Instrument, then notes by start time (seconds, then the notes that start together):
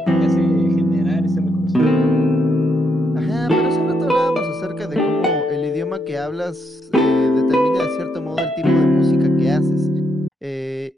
hollow-body jazz guitar
0.06 F#2 E3 C4
1.75 B2
1.80 D#3 A3
1.86 C4
3.50 E3 A3 D4 F#4 A4
4.10 B4
4.36 D5
4.96 A3 D4 G4
5.24 A4 D5 F#5
6.94 A3 C4 E4 G4 B4
6.98 A4
7.54 B4
7.80 D5
8.38 E5
8.64 D3 F#3 C4
8.69 E4